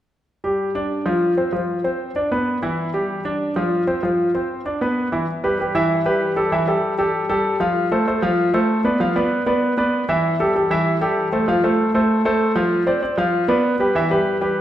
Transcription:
0.44 0.69 G3 medium
0.44 0.70 G4 medium
0.75 1.00 D4 medium
0.75 1.01 D5 medium
1.06 1.31 F3 medium
1.06 1.32 F4 medium
1.37 1.50 C4 medium
1.37 1.50 C5 medium
1.53 1.78 F3 medium
1.53 1.79 F4 medium
1.84 2.10 C4 medium
1.84 2.10 C5 medium
2.16 2.28 D4 medium
2.16 2.29 D5 medium
2.31 2.57 B3 medium
2.31 2.57 B4 medium
2.62 2.88 E3 medium
2.62 2.88 E4 medium
2.94 3.19 G3 medium
2.94 3.19 G4 medium
3.25 3.50 D4 medium
3.25 3.51 D5 medium
3.56 3.82 F3 medium
3.56 3.82 F4 medium
3.87 4.00 C4 medium
3.87 4.00 C5 medium
4.03 4.28 F3 medium
4.03 4.29 F4 medium
4.35 4.60 C4 medium
4.35 4.60 C5 medium
4.65 4.78 D4 medium
4.65 4.78 D5 medium
4.81 5.07 B3 medium
4.81 5.07 B4 medium
5.12 5.25 E3 medium
5.12 5.25 E4 medium
5.44 5.56 G3 medium
5.44 5.56 G4 medium
5.44 5.56 B4 medium
5.59 5.72 G3 medium
5.59 5.72 G4 medium
5.59 5.72 B4 medium
5.75 6.00 E3 medium
5.75 6.00 E4 medium
5.75 6.00 E5 medium
6.06 6.31 G3 medium
6.06 6.31 G4 medium
6.06 6.31 B4 medium
6.36 6.49 G3 medium
6.36 6.49 G4 medium
6.36 6.49 A4 medium
6.52 6.64 E3 medium
6.52 6.65 E4 medium
6.52 6.65 E5 medium
6.67 6.93 G3 medium
6.67 6.93 G4 medium
6.67 6.93 A4 medium
6.98 7.24 G3 medium
6.98 7.24 G4 medium
6.98 7.24 A4 medium
7.29 7.55 G3 medium
7.29 7.55 G4 medium
7.29 7.55 A4 medium
7.60 7.86 F3 medium
7.60 7.86 F4 medium
7.60 7.86 F5 medium
7.91 8.04 A3 medium
7.91 8.04 A4 medium
7.91 8.04 C5 medium
8.07 8.20 A3 medium
8.07 8.20 A4 medium
8.07 8.20 C5 medium
8.22 8.48 F3 medium
8.22 8.48 F4 medium
8.22 8.48 F5 medium
8.54 8.79 A3 medium
8.54 8.79 A4 medium
8.54 8.79 C5 medium
8.84 8.97 B3 medium
8.84 8.97 B4 medium
8.84 8.98 D5 medium
9.00 9.13 F3 medium
9.00 9.13 F4 medium
9.00 9.13 F5 medium
9.16 9.41 B3 medium
9.16 9.41 B4 medium
9.16 9.41 D5 medium
9.46 9.72 B3 medium
9.46 9.72 B4 medium
9.46 9.72 D5 medium
9.77 10.03 B3 medium
9.77 10.03 B4 medium
9.77 10.03 D5 medium
10.09 10.34 E3 medium
10.09 10.34 E4 medium
10.09 10.34 E5 medium
10.40 10.52 G3 medium
10.40 10.52 G4 medium
10.40 10.52 A4 medium
10.55 10.68 G3 medium
10.55 10.68 G4 medium
10.55 10.68 A4 medium
10.70 10.96 E3 medium
10.70 10.96 E4 medium
10.70 10.96 E5 medium
11.01 11.26 G3 medium
11.01 11.27 G4 medium
11.01 11.27 A4 medium
11.32 11.45 A3 medium
11.32 11.45 A4 medium
11.32 11.45 C5 medium
11.48 11.60 F3 medium
11.48 11.61 F4 medium
11.48 11.61 F5 medium
11.64 11.89 A3 medium
11.64 11.89 A4 medium
11.64 11.89 C5 medium
11.94 12.20 A3 medium
11.94 12.20 A4 medium
11.94 12.20 C5 medium
12.25 12.50 A3 medium
12.25 12.51 A4 medium
12.25 12.51 C5 medium
12.56 12.81 F3 medium
12.56 12.81 F4 medium
12.56 12.81 F5 medium
12.87 12.99 C4 medium
12.87 12.99 C5 medium
12.87 13.00 D5 medium
13.02 13.15 C4 medium
13.02 13.15 C5 medium
13.02 13.15 D5 medium
13.18 13.43 F3 medium
13.18 13.43 F4 medium
13.18 13.43 F5 medium
13.48 13.74 B3 medium
13.48 13.74 B4 medium
13.48 13.74 D5 medium
13.80 13.92 G3 medium
13.80 13.92 G4 medium
13.80 13.93 B4 medium
13.95 14.08 E3 medium
13.95 14.08 E4 medium
13.95 14.08 E5 medium
14.11 14.36 G3 medium
14.11 14.36 G4 medium
14.11 14.36 B4 medium
14.41 14.60 G3 medium
14.41 14.60 G4 medium
14.41 14.60 B4 medium

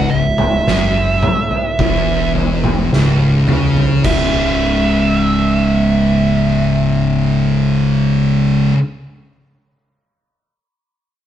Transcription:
0.00 0.10 C#2 loud
0.00 0.14 F#5 medium
0.10 0.64 C#1 medium
0.10 0.56 C#2 medium
0.10 2.32 E5 medium
0.38 floor tom medium
0.38 mid tom medium
0.67 1.19 F#1 medium
0.67 1.22 F#2 loud
0.67 snare medium
1.23 floor tom medium
1.23 mid tom medium
1.51 floor tom medium
1.79 2.88 E1 medium
1.79 2.91 E2 loud
1.79 kick loud
1.79 floor tom medium
2.35 floor tom medium
2.64 floor tom medium
2.64 mid tom medium
2.91 3.44 C#1 medium
2.91 3.47 C#2 loud
2.91 snare medium
3.48 4.01 C#2 medium
3.48 4.04 C#3 loud
3.48 mid tom medium
3.77 floor tom medium
4.04 8.71 C#1 loud
4.04 8.73 C#2 loud
4.04 8.76 G#2 medium
4.04 8.77 C#3 loud
4.04 8.71 E5 medium
4.04 kick loud
4.04 crash medium

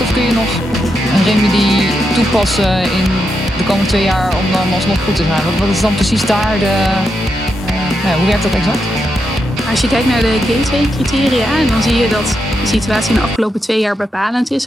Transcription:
0.00 0.10 E2 loud
0.00 2.39 E3 medium
0.00 2.39 B3 medium
0.00 2.39 E4 medium
0.00 2.39 B4 medium
0.10 0.30 A1 loud
0.10 0.31 A2 loud
0.10 kick loud
0.31 0.51 G1 medium
0.31 0.52 G2 loud
0.31 snare loud
0.31 open hi-hat medium
0.52 0.72 E1 medium
0.52 0.70 E2 medium
0.73 0.93 E1 medium
0.73 0.91 E2 medium
0.73 snare medium
0.84 snare medium
0.94 1.14 C2 loud
0.94 1.16 C3 loud
0.94 snare medium
1.05 snare medium
1.15 1.35 A1 medium
1.15 1.37 A2 loud
1.15 snare medium
1.27 snare medium
1.37 1.76 C2 medium
1.37 1.79 C3 loud
1.37 snare medium
1.48 snare medium
1.58 snare medium
1.69 snare medium
1.79 2.19 D2 loud
1.79 2.21 D3 medium
1.79 snare loud
1.89 snare medium
2.00 snare medium
2.11 snare loud
2.21 2.41 E1 medium
2.21 2.42 E2 loud
2.21 snare medium
2.32 snare loud
2.43 2.62 B0 medium
2.43 2.63 B1 medium
2.43 kick loud
2.43 open hi-hat soft
2.64 2.83 B0 medium
2.64 2.81 B1 medium
2.64 kick medium
2.84 3.04 D1 medium
2.84 3.05 D2 loud
2.84 snare loud
2.84 open hi-hat medium
3.06 3.45 B0 medium
3.06 3.47 B1 medium
3.06 kick loud
3.28 open hi-hat medium
3.48 3.87 D1 medium
3.48 3.89 D2 medium
3.48 kick loud
3.70 snare loud
3.70 open hi-hat medium
3.89 4.10 F#1 medium
3.89 4.10 F#2 medium
3.89 kick loud
4.11 4.28 B1 medium
4.11 kick medium
4.11 open hi-hat medium
4.32 4.52 G1 loud
4.32 4.53 G2 medium
4.32 kick loud
4.53 4.92 E1 medium
4.53 4.95 E2 medium
4.53 snare loud
4.53 open hi-hat soft
4.95 5.15 D1 medium
4.95 5.16 D2 medium
4.95 kick medium
4.95 open hi-hat soft
5.16 5.35 G1 medium
5.16 5.37 G2 medium
5.16 kick loud
5.36 5.56 D1 medium
5.36 5.58 D2 medium
5.36 snare medium
5.36 open hi-hat soft
5.59 5.78 G1 medium
5.59 5.79 G2 medium
5.59 kick medium
5.80 6.00 G1 medium
5.80 5.99 G2 loud
5.80 kick medium
5.80 open hi-hat soft
6.01 6.21 G1 medium
6.01 6.18 G2 medium
6.01 kick medium
6.21 6.41 A1 medium
6.21 6.43 A2 loud
6.21 snare loud
6.21 open hi-hat medium
6.43 6.82 G1 medium
6.43 6.85 G2 loud
6.43 kick loud
6.65 open hi-hat medium
6.86 7.27 A2 loud
6.86 kick loud
7.06 snare medium
7.06 open hi-hat soft
7.27 7.47 D2 medium
7.27 7.48 D3 loud
7.27 kick medium
7.47 7.68 G1 medium
7.47 7.65 G2 medium
7.47 kick medium
7.47 open hi-hat medium
7.69 7.89 D2 medium
7.69 7.89 D3 loud
7.69 kick loud
7.90 8.29 C2 medium
7.90 8.32 C3 medium
7.90 snare loud
7.90 open hi-hat medium
8.32 8.52 A1 medium
8.32 8.53 A2 loud
8.32 kick loud
8.32 open hi-hat medium
8.52 8.73 D2 loud
8.52 8.73 D3 medium
8.52 kick loud
8.74 8.94 A1 medium
8.74 8.94 A2 medium
8.74 snare loud
8.74 open hi-hat medium
8.95 9.15 D2 medium
8.95 9.16 D3 loud
8.95 snare medium
9.05 floor tom medium
9.16 9.36 B0 medium
9.16 9.37 B1 medium
9.16 kick loud
9.16 open hi-hat soft
9.16 splash medium
9.37 9.56 B0 medium
9.37 9.54 B1 medium
9.37 kick medium
9.57 9.77 D1 medium
9.57 9.79 D2 medium
9.57 snare loud
9.57 open hi-hat medium
9.79 10.19 B0 medium
9.79 10.21 B1 loud
9.79 kick loud
10.01 open hi-hat medium
10.21 10.61 D1 loud
10.21 10.63 D2 medium
10.21 kick loud
10.42 snare loud
10.42 open hi-hat medium
10.63 10.83 F#1 medium
10.63 10.84 F#2 loud
10.63 kick medium
10.85 11.04 B0 medium
10.85 11.02 B1 medium
10.85 kick medium
10.85 open hi-hat medium
11.05 11.25 G1 medium
11.05 11.26 G2 medium
11.05 kick medium
11.26 11.65 E1 medium
11.26 11.69 E2 loud
11.26 snare medium
11.26 open hi-hat medium
11.69 11.88 D1 medium
11.69 11.90 D2 medium
11.69 kick loud
11.69 open hi-hat medium
11.90 12.09 G1 loud
11.90 12.11 G2 medium
11.90 kick loud
12.10 12.30 D1 medium
12.10 12.32 D2 medium
12.10 snare medium
12.10 open hi-hat medium
12.32 12.51 G1 medium
12.32 12.53 G2 loud
12.32 kick medium
12.52 12.72 G1 medium
12.52 12.73 G2 medium
12.52 kick medium
12.52 open hi-hat soft
12.74 12.93 G1 medium
12.74 12.91 G2 medium
12.74 kick medium
12.95 13.14 A1 medium
12.95 13.15 A2 loud
12.95 snare loud
12.95 open hi-hat medium
13.16 13.36 G1 medium
13.16 13.36 G2 loud
13.16 kick loud

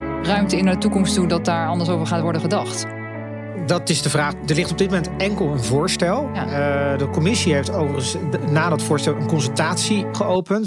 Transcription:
0.00 0.70 D2 soft
0.00 0.31 C#3 medium
0.00 0.30 E4 soft
0.29 0.70 F#3 medium
0.29 0.70 D4 soft
0.68 1.48 E2 soft
0.68 1.47 G#3 medium
0.68 1.08 C#4 soft
0.68 1.09 C#4 soft
1.07 1.49 B3 soft
1.07 1.51 B3 soft
1.48 3.69 A2 soft
1.48 3.11 A3 soft
1.48 2.24 C#4 soft
1.48 3.56 C#4 soft
2.32 2.76 F#4 soft
2.75 3.17 E4 soft
3.15 3.59 D4 soft
3.58 3.96 C#4 soft
3.94 6.18 D2 soft
3.94 4.17 D3 soft
3.94 8.31 A3 soft
3.94 6.12 F#4 soft
4.16 4.36 F#3 soft
4.34 4.54 A3 soft
4.52 4.72 D4 soft
4.71 4.92 A3 soft
4.90 5.13 F#3 soft
5.11 5.30 D3 soft
5.28 5.45 F#3 soft
5.44 5.64 A3 soft
5.62 5.82 D4 soft
5.81 6.01 A3 soft
6.00 6.17 F#3 soft
6.16 8.33 F#2 medium
6.16 6.37 D3 soft
6.16 10.36 A4 soft
6.36 6.55 F#3 soft
6.53 6.75 A3 soft
6.73 6.92 D4 soft
6.91 7.11 A3 soft
7.09 7.28 F#3 soft
7.27 7.45 D3 soft
7.44 7.64 F#3 soft
7.62 7.81 A3 soft
7.80 7.99 D4 soft
7.97 8.17 A3 soft
8.15 8.33 F#3 soft
8.33 10.36 A2 soft
8.33 8.55 C#3 medium
8.33 10.36 A3 soft
8.53 8.71 E3 soft
8.70 8.90 A3 soft
8.88 9.07 C#4 soft
9.06 9.27 A3 soft
9.25 9.44 E3 soft
9.43 9.61 C#3 soft
9.60 9.80 E3 soft
9.78 9.96 A3 soft
9.95 10.14 C#4 soft
10.13 10.31 A3 medium
10.30 10.36 E3 soft

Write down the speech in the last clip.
ruimte in de toekomst toe dat daar anders over gaat worden gedacht? Dat is de vraag. Er ligt op dit moment enkel een voorstel. Uh, de commissie heeft overigens na dat voorstel een consultatie geopend.